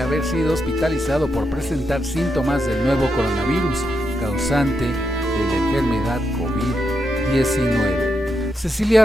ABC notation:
X:1
M:7/8
L:1/16
Q:1/4=98
K:Gmix
V:1 name="Crotales"
z12 z2 | z8 c''6 | ^c''8 z6 | z2 b' d''4- d'' a'6 |]
V:2 name="Clarinet"
^c2 B2 A6 z4 | d2 c4 A2 G4 z2 | B2 A4 F2 E4 z2 | G2 B2 c4 d4 z2 |]
V:3 name="Viola"
A12 z2 | F12- F2 | E12- E2 | D12- D2 |]
V:4 name="Marimba"
B,2 A2 E2 A2 ^C2 A2 B,2 | C2 G2 D2 G2 C2 G2 B,2 | B,2 A2 E2 A2 ^C2 A2 B,2 | C2 G2 D2 G2 C2 G2 B,2 |]
V:5 name="Ambient pad" clef=bass
[B,,A,^C]12- [B,,A,C]2 | [C,G,D]12- [C,G,D]2 | [B,,A,^C]12- [B,,A,C]2 | [C,G,D]12- [C,G,D]2 |]